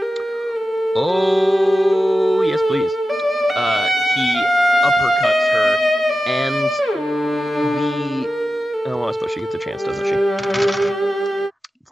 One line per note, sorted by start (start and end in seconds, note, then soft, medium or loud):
0.01 0.57 A#4 medium
0.56 1.11 A4 medium
1.11 1.92 G4 medium
1.92 3.10 A4 medium
3.10 3.50 D5 medium
3.51 4.38 F#5 medium
4.37 5.22 F5 medium
5.23 6.10 D#5 medium
6.09 6.95 D5 medium
6.95 8.21 D3 medium
6.95 8.25 D4 medium
8.25 8.72 A#4 medium
8.73 9.77 A4 medium
9.76 11.33 G3 medium
9.76 11.51 G4 medium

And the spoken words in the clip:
Oh, yes, please. Uh, he uppercuts her, and the oh, well, I suppose she gets a chance, doesn't she? It's